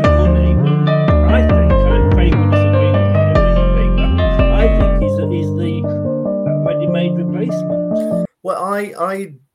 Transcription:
<<
  \new Staff \with { instrumentName = "Grand piano" } { \time 4/4 \key g \minor \tempo 4 = 145 d''8 c''4. ees''8 d''8 ees''8 d''8 | c''8 bes'4. d''8 c''8 d''8 ees''8 | d''8 c''4. ees''8 d''8 ees''8 d''8 | c''8 bes'4. d''8 c''8 d''8 ees''8 |
d''8 c''4. ees''8 d''8 ees''8 d''8 | }
  \new Staff \with { instrumentName = "Clean electric guitar" } { \time 4/4 \key g \minor d8 f4 d'8 d''8 d'8 a8 f8 | g,8 d4 bes8 d'8 bes8 g8 d8 | f8 g4 c'8 f'8 c'8 a8 g8 | g,8 d4 bes8 d'8 bes8 g8 d8 |
d8 f4 d'8 d''8 d'8 a8 f8 | }
  \new Staff \with { instrumentName = "808-style bass" } { \clef bass \time 4/4 \key g \minor d,4~ d,16 d4~ d16 d,4 d,8 | g,,8. g,16 bes,,8 g,2~ g,8 | f,,4.~ f,,16 f,16. f,,16. f,,8 a,,16 f,,16 f,,8 | r1 |
r1 | }
>>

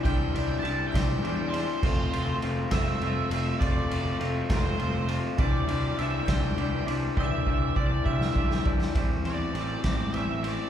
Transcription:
<<
  \new Staff \with { instrumentName = "Synth bell" } { \time 6/8 \key c \major \tempo 4. = 67 g'''4 a'''8 g'''4 c'''8~ | c'''4 r8 e'''4. | d'''4 r8 c'''4 r8 | d'''4 e'''8 g'''4 r8 |
e'''4 d'''8 e'''4 r8 | r2. | }
  \new Staff \with { instrumentName = "Lead electric guitar" } { \time 6/8 \key c \major g''4 a''8 g''4 c''8~ | c''4 r8 e''4. | d''4 r8 c''4 r8 | d''4 e''8 g''4 r8 |
e''4 d''8 e''4 r8 | r8 d''4. e''8 d''8 | }
  \new Staff \with { instrumentName = "Clean electric guitar" } { \time 6/8 \key c \major <g d' e'>8 <g d' e'>8 <g d' e'>8 <g d' e'>8 <g d' e'>8 <g d' e'>8 | <a c' f'>8 <a c' f'>8 <a c' f'>8 <a c' f'>8 <a c' f'>8 <a c' f'>8 | <a c' f'>8 <a c' f'>8 <a c' f'>8 <a c' f'>8 <a c' f'>8 <a c' f'>8 | <g d' e'>8 <g d' e'>8 <g d' e'>8 <g d' e'>8 <g d' e'>8 <g d' e'>8 |
<g d' e'>8 <g d' e'>8 <g d' e'>8 <g d' e'>8 <g d' e'>8 <g d' e'>8 | <g c' e'>8 <c' e'>8 <g c' e'>8 <c' e'>8 <g c' e'>8 <c' e'>8 | }
  \new Staff \with { instrumentName = "Clean electric guitar" } { \time 6/8 \key c \major <e c' d' g'>8 <e c' d' g'>8 <e c' d' g'>8 <e c' d' g'>8 <e c' d' g'>8 <e c' d' g'>8 | <a c' f'>8 <a c' f'>8 <a c' f'>8 <a c' f'>8 <a c' f'>8 <a c' f'>8 | <a c' f'>8 <a c' f'>8 <a c' f'>8 <a c' f'>8 <a c' f'>8 <a c' f'>8 | <e c' d' g'>8 <e c' d' g'>8 <e c' d' g'>8 <e c' d' g'>8 <e c' d' g'>8 <e c' d' g'>8 |
<e c' d' g'>8 <e c' d' g'>8 <e c' d' g'>8 <e c' d' g'>8 <e c' d' g'>8 <e c' d' g'>8 | <e a c' g'>8 <a c' g'>8 <e a c' g'>8 <a c' g'>8 <e a c' g'>8 <a c' g'>8 | }
  \new Staff \with { instrumentName = "Picked electric bass" } { \clef bass \time 6/8 \key c \major c,8 c,8 c,8 c,8 e,4 | f,,8 f,,8 f,,8 f,,8 f,,8 f,,8 | f,,8 f,,8 f,,8 f,,8 f,,4 | c,8 c,8 c,8 c,8 c,8 c,8 |
c,8 c,8 c,8 c,8 b,,4 | a,,8 e,8 a,,8 a,,8 a,,4 | }
  \new DrumStaff \with { instrumentName = "Drums" } \drummode { \time 6/8 <bd cymr>8 cymr8 cymr8 <bd cymr sn>8 cymr8 cymr8 | <cymc bd>8 cymr8 cymr8 <bd cymr sn>8 cymr8 cymr8 | <bd cymr>8 cymr8 cymr8 <bd cymr sn>8 cymr8 cymr8 | <bd cymr>8 cymr8 cymr8 <bd cymr sn>8 cymr8 cymr8 |
bd8 bd8 bd8 bd16 sn16 bd16 sn16 bd16 sn16 | <bd cymr>8 cymr8 cymr8 <bd cymr sn>8 cymr8 cymr8 | }
>>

